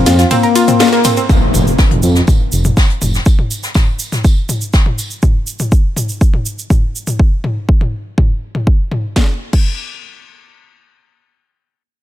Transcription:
0.00 0.21 C4 loud
0.06 0.24 F2 loud
0.06 0.12 F4 medium
0.06 0.12 F5 medium
0.06 snare medium
0.06 open hi-hat loud
0.06 ride medium
0.06 tambourine medium
0.06 shaker medium
0.19 0.27 F4 medium
0.19 0.27 F5 medium
0.19 snare medium
0.19 closed hi-hat soft
0.19 shaker soft
0.31 1.20 A#3 loud
0.31 0.40 C4 loud
0.31 0.40 C5 medium
0.31 closed hi-hat medium
0.31 mid tom medium
0.31 ride medium
0.31 tambourine medium
0.31 shaker soft
0.43 0.55 A#4 medium
0.43 0.55 A#5 medium
0.43 closed hi-hat soft
0.55 0.64 F4 loud
0.55 0.64 F5 medium
0.55 open hi-hat loud
0.55 ride medium
0.55 tambourine medium
0.55 shaker medium
0.68 0.77 C4 medium
0.68 0.77 C5 medium
0.68 closed hi-hat soft
0.68 mid tom medium
0.68 shaker medium
0.79 0.92 F4 medium
0.79 0.92 F5 medium
0.79 snare loud
0.79 closed hi-hat medium
0.79 ride medium
0.79 tambourine medium
0.79 shaker soft
0.93 1.01 A#3 loud
0.93 1.01 A#4 medium
0.93 closed hi-hat soft
1.04 1.10 C4 medium
1.04 1.10 C5 medium
1.04 open hi-hat loud
1.04 mid tom medium
1.04 ride medium
1.04 tambourine medium
1.04 shaker medium
1.17 1.26 C4 medium
1.17 1.26 C5 medium
1.17 closed hi-hat soft
1.17 shaker soft
1.29 kick loud
1.29 tambourine loud
1.29 impact medium
1.29 shaker soft
1.54 1.72 F1 loud
1.54 mid tom medium
1.54 tambourine medium
1.54 shaker medium
1.67 shaker medium
1.78 kick loud
1.78 snare loud
1.78 tambourine medium
1.78 shaker soft
1.91 2.00 F1 medium
1.91 closed hi-hat soft
1.91 mid tom medium
2.02 2.21 F2 loud
2.02 tambourine medium
2.02 shaker medium
2.15 snare soft
2.15 shaker soft
2.27 kick loud
2.27 mid tom medium
2.27 tambourine medium
2.27 shaker soft
2.52 2.70 F1 medium
2.52 tambourine medium
2.52 shaker medium
2.65 mid tom medium
2.65 shaker medium
2.77 kick loud
2.77 snare loud
2.77 tambourine medium
2.77 shaker soft
2.90 closed hi-hat soft
3.02 3.19 F1 medium
3.02 mid tom medium
3.02 tambourine medium
3.02 shaker medium
3.14 snare medium
3.14 shaker soft
3.25 kick loud
3.25 tambourine medium
3.25 shaker soft
3.39 mid tom medium
3.50 tambourine medium
3.50 shaker medium
3.63 snare soft
3.63 shaker medium
3.74 kick loud
3.74 snare loud
3.74 mid tom medium
3.74 tambourine medium
3.74 shaker soft
3.99 tambourine medium
3.99 shaker loud
4.12 snare soft
4.12 mid tom medium
4.12 shaker soft
4.24 kick loud
4.24 tambourine medium
4.24 shaker soft
4.49 mid tom medium
4.49 tambourine medium
4.49 shaker loud
4.61 shaker medium
4.73 kick loud
4.73 snare loud
4.73 tambourine medium
4.73 shaker soft
4.86 mid tom medium
4.98 tambourine medium
4.98 shaker loud
5.10 shaker soft
5.22 kick loud
5.22 mid tom medium
5.22 shaker soft
5.47 shaker medium
5.59 mid tom medium
5.59 shaker medium
5.72 kick loud
5.72 shaker soft
5.96 mid tom medium
5.96 shaker medium
6.09 shaker medium
6.21 kick loud
6.21 shaker soft
6.34 mid tom medium
6.46 shaker medium
6.59 shaker medium
6.70 kick loud
6.70 mid tom medium
6.70 shaker soft
6.95 shaker medium
7.07 mid tom medium
7.07 shaker medium
7.19 kick loud
7.44 mid tom medium
7.69 kick loud
7.81 mid tom medium
8.18 kick loud
8.18 mid tom medium
8.55 mid tom medium
8.67 kick loud
8.91 mid tom medium
9.16 kick loud
9.16 snare medium
9.53 kick loud
9.53 crash medium

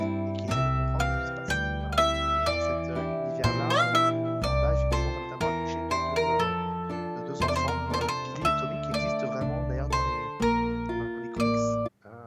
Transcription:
0.00 0.50 G2 medium
0.00 0.45 G3 medium
0.00 0.39 C4 soft
0.00 0.39 D4 soft
0.00 0.40 E4 soft
0.48 1.14 C2 medium
0.48 1.45 C3 medium
0.48 1.01 E5 medium
0.99 1.78 E3 soft
0.99 1.78 C4 soft
0.99 1.78 G4 medium
0.99 1.50 F5 medium
1.48 2.46 D2 medium
1.48 2.44 G3 medium
1.48 1.89 G5 loud
1.92 1.97 F5 medium
1.98 2.37 C4 soft
1.98 2.37 E4 soft
1.98 2.37 G4 medium
1.98 2.48 E5 loud
2.46 3.09 E2 loud
2.46 3.41 E3 medium
2.46 3.43 D5 medium
2.95 3.73 D4 medium
2.95 3.73 E4 soft
2.95 3.74 G4 medium
3.44 4.43 A#2 loud
3.44 4.39 E3 medium
3.44 3.69 C5 medium
3.70 3.94 F5 medium
3.93 4.32 D4 soft
3.93 4.32 E4 soft
3.93 4.32 G4 medium
3.93 4.08 E5 loud
4.42 5.06 C2 medium
4.42 5.37 C3 medium
4.42 4.92 D5 medium
4.91 5.30 C4 medium
4.91 5.31 F4 soft
4.91 5.31 A4 medium
4.91 5.40 C5 medium
5.40 6.39 E2 medium
5.40 6.36 E3 medium
5.40 5.91 A#4 medium
5.90 6.30 D4 soft
5.90 6.29 E4 soft
5.90 6.30 G4 soft
5.90 6.16 C5 medium
6.16 6.41 A#4 medium
6.39 7.04 F2 medium
6.39 7.36 F3 medium
6.39 7.86 A4 medium
6.89 7.70 D4 soft
6.89 7.70 F4 soft
6.89 7.71 A4 medium
7.40 8.06 E2 medium
7.40 8.38 C3 medium
7.40 7.47 C5 medium
7.48 7.53 D5 medium
7.56 7.67 C5 medium
7.68 7.92 A#4 medium
7.90 8.31 D4 soft
7.90 8.31 F4 soft
7.90 8.31 A4 soft
7.90 7.99 C5 medium
8.01 8.06 A#4 medium
8.08 8.44 C5 medium
8.41 9.06 D2 medium
8.41 10.36 D3 medium
8.41 8.93 E5 medium
8.91 9.39 A3 medium
8.91 9.92 D5 medium
9.41 10.05 C2 medium
9.41 9.89 D4 medium
9.90 10.38 A4 medium
9.90 10.42 C5 medium
10.40 11.03 A#1 medium
10.40 11.35 A#3 medium
10.40 11.39 A#4 medium
10.89 11.36 F4 medium
11.36 11.89 A1 medium
11.36 11.83 A#3 medium
11.36 11.89 D5 medium
11.86 11.89 F4 medium

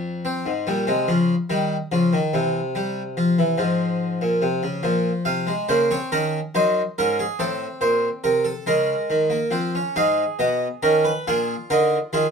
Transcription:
0.00 0.43 F2 medium
0.25 0.50 C4 medium
0.46 0.65 G#2 medium
0.67 0.86 A#2 medium
0.67 0.87 G3 medium
0.87 1.07 C3 medium
0.87 1.07 G#3 medium
1.08 1.33 C#3 medium
1.08 1.34 F3 medium
1.50 1.75 D#3 medium
1.50 1.75 G3 medium
1.92 2.17 C#3 medium
1.92 2.11 F3 medium
2.13 2.32 D#3 medium
2.34 3.54 C3 medium
2.34 2.59 E3 medium
2.75 3.01 G3 medium
3.17 3.37 F3 medium
3.39 3.58 E3 medium
3.58 4.18 G#2 medium
3.58 4.80 F3 medium
4.21 4.41 A#2 medium
4.42 4.62 C3 medium
4.63 4.83 C#3 medium
4.83 5.10 A#2 medium
4.83 5.45 F3 medium
5.25 5.52 C3 medium
5.25 5.52 F5 medium
5.47 5.67 G#3 medium
5.69 5.95 C#3 medium
5.69 5.89 A#3 medium
5.69 5.89 C5 medium
5.91 6.11 C4 medium
5.91 6.11 C#5 medium
6.12 6.38 D#3 medium
6.12 6.38 C#4 medium
6.12 6.38 A#4 medium
6.55 6.81 F#2 medium
6.55 6.80 D#4 medium
6.55 6.81 C5 medium
6.98 7.24 G#2 medium
6.98 7.24 C#4 medium
6.98 7.17 A#4 medium
7.19 7.39 G#4 medium
7.39 7.65 A2 medium
7.39 8.63 C4 medium
7.39 7.66 A4 medium
7.81 8.07 A#2 medium
7.81 8.08 C5 medium
8.24 8.50 C3 medium
8.24 8.44 A#4 medium
8.44 8.65 A4 medium
8.66 8.93 C#3 medium
8.66 9.29 G#3 medium
8.66 9.91 A#4 medium
9.10 9.36 D#3 medium
9.30 9.51 A#3 medium
9.51 9.78 F3 medium
9.51 9.72 C4 medium
9.75 9.95 C#4 medium
9.96 10.23 G#2 medium
9.96 10.23 D#4 medium
9.96 11.22 G#4 medium
9.96 10.23 F5 medium
10.39 10.66 B2 medium
10.39 10.66 B3 medium
10.39 10.66 D#5 medium
10.83 11.09 D#3 medium
10.83 11.10 C#4 medium
10.83 11.03 A#4 medium
11.05 11.25 B4 medium
11.27 11.54 A#2 medium
11.27 11.54 D4 medium
11.27 12.12 F4 medium
11.27 11.54 G#4 medium
11.70 11.97 D3 medium
11.70 11.97 D#4 medium
11.70 11.97 A#4 medium
12.13 12.31 D#3 medium
12.13 12.31 F4 medium
12.13 12.31 G#4 medium

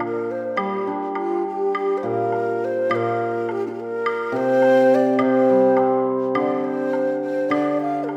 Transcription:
0.00 1.16 A#2 medium
0.00 high woodblock soft
0.00 low woodblock soft
0.05 0.33 A#4 medium
0.31 0.61 C5 medium
0.57 2.33 G3 medium
0.57 0.91 G4 medium
0.57 high woodblock medium
0.87 2.05 D4 soft
1.15 1.44 F4 medium
1.15 high woodblock soft
1.15 low woodblock soft
1.48 1.99 G4 medium
1.75 high woodblock medium
1.98 2.08 C5 medium
2.03 2.88 A#2 medium
2.03 2.66 A#4 medium
2.32 low woodblock soft
2.65 2.97 C5 medium
2.90 4.33 A#2 medium
2.90 high woodblock medium
2.95 3.53 A#4 medium
3.49 3.66 G4 medium
3.49 low woodblock soft
3.67 3.69 D4 soft
3.67 3.72 F4 soft
3.73 3.82 G4 soft
3.80 4.38 A#4 medium
4.06 high woodblock medium
4.32 5.18 C3 medium
4.36 4.96 C5 loud
4.62 low woodblock soft
4.95 5.13 D5 medium
5.13 5.24 D5 medium
5.19 6.35 C3 medium
5.19 6.07 C5 medium
5.19 high woodblock medium
5.49 6.65 G3 soft
5.77 6.93 C4 soft
5.77 high woodblock soft
5.77 low woodblock soft
6.35 7.49 D3 medium
6.35 6.66 D5 medium
6.35 high woodblock medium
6.64 7.21 C5 medium
6.93 low woodblock soft
7.21 7.51 C5 medium
7.49 8.17 D3 medium
7.49 7.78 D5 medium
7.49 high woodblock medium
7.81 8.05 F5 medium
8.04 8.10 A#4 medium
8.09 8.17 G4 medium
8.09 low woodblock soft

